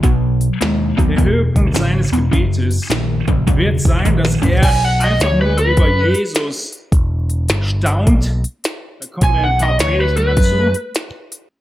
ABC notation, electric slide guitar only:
X:1
M:4/4
L:1/8
Q:"Swing" 1/4=104
K:E
V:1 name="Electric slide guitar"
z8 | z8 | (3g f d (3c B B- B z3 | z8 |
(3g f d (3c B B- B z3 |]